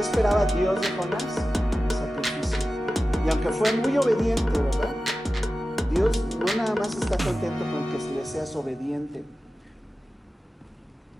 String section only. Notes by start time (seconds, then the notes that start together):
Already playing: D#3 A#3 F#4 D#5
2.74 A#4
7.19 D#3
7.26 A#3
7.31 F#4
7.35 D#5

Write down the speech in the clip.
esperaba Dios de Jonás? Sacrificio. Y aunque fue muy obediente, ¿verdad? Dios no nada más está contento con que le seas obediente.